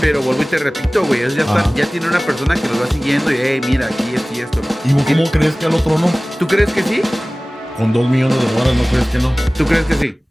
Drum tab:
CC |----------------|----------------|----------------|----------------|
HH |x-x-xxx-x-x-x-x-|x-x-xxx-x-x-xxx-|x-x-xxx-x-x-x-xx|x-x-xxx-x-x-x-x-|
SD |-oooo-----ooo--o|-o-oo-oo-o--oooo|-oooo-----ooo-o-|---oo--o----o--o|
BD |o--------o------|--o--------o----|o--------o------|--o--------o----|

CC |----------------|----------------|x---------------|
HH |x-x-xxx-x-xxx-xx|----------------|x-x-xxx-x-x-x-xx|
SD |-oooo-----ooo-oo|------------oooo|-oooo-----ooo-o-|
BD |o--------o------|----------------|o--------o------|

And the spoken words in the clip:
Pero vuelvo y te repito, güey. Ellos ya están, ya tienen una persona que los va siguiendo y, hey, mira, aquí esto y esto. ¿Y vos cómo crees que al otro no? ¿Tú crees que sí? Con 2 millones de dólares, ¿no crees que no? ¿Tú crees que sí?